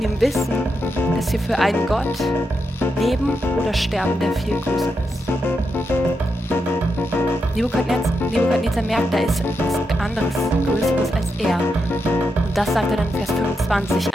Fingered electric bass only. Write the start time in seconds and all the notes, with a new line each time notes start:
0.04 F1
0.35 C2
0.66 F1
0.97 F1
1.27 A#1
1.58 F2
1.89 A#1
2.20 A#1
2.51 F1
2.81 C2
3.12 F1
3.43 F1
3.74 A#1
4.04 F2
4.36 A#1
4.66 A#1
4.97 F1
5.28 C2
5.58 F1
5.89 F1
6.20 A#1
6.51 F2
6.82 A#1
7.12 A#1
7.43 F1
7.74 C2
8.05 F1
8.35 F2
8.66 A#1
8.97 F2
9.28 A#1
9.59 F#1
9.90 F1
10.20 C2
10.51 F1
10.82 F1
11.13 A#1
11.44 F2
11.75 A#1
12.06 A#1
12.36 F1
12.67 C2
12.98 F1
13.28 F1
13.60 A#1
13.89 F2